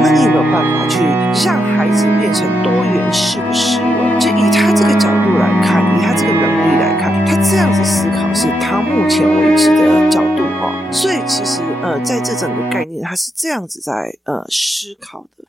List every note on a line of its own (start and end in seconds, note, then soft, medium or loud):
0.00 2.30 B2 medium
0.00 0.95 D#3 loud
0.00 0.43 F#4 medium
0.46 0.96 G#4 medium
0.94 1.41 F#3 loud
0.94 1.40 F#4 medium
1.39 2.34 G#3 loud
1.39 3.34 D#4 medium
1.39 1.88 D#4 medium
1.86 2.34 E4 medium
2.32 3.37 A#2 medium
2.32 3.35 F#3 loud
2.32 2.84 F#4 medium
2.83 3.34 D#4 medium
3.34 7.01 G#2 medium
3.34 4.32 B3 loud
3.34 5.23 E4 medium
3.34 4.28 E4 medium
4.31 5.23 G#3 loud
4.31 4.76 E4 medium
4.77 5.25 C#4 medium
5.21 6.14 F#3 loud
5.21 6.12 B3 medium
5.21 5.69 D#4 medium
5.68 6.14 E4 medium
6.12 7.01 E3 loud
6.12 6.59 C#4 medium
6.12 6.57 G#4 medium
6.58 7.03 D#4 medium
6.58 7.04 F#4 medium
7.01 7.96 G2 medium
7.01 8.42 G3 loud
7.01 7.50 E4 medium
7.01 7.94 E4 medium
7.48 7.96 D#4 medium
7.94 8.90 E2 medium
7.94 8.91 E4 medium
8.41 8.87 B3 medium
8.88 9.86 F#2 medium
8.88 10.39 D#4 loud
8.88 9.89 D#4 medium
8.88 9.41 F#4 medium
9.39 9.88 G#4 medium
9.86 10.90 F#2 soft
9.86 10.37 F#4 soft
9.86 10.39 F#4 soft
10.35 10.89 C#4 medium
10.35 10.93 E4 soft
10.35 10.87 G#4 soft
10.88 12.84 B2 soft
10.88 11.94 C#4 medium
10.88 11.83 D#4 soft
10.88 12.84 F#4 soft
11.92 12.84 B3 medium
11.92 12.84 D#4 soft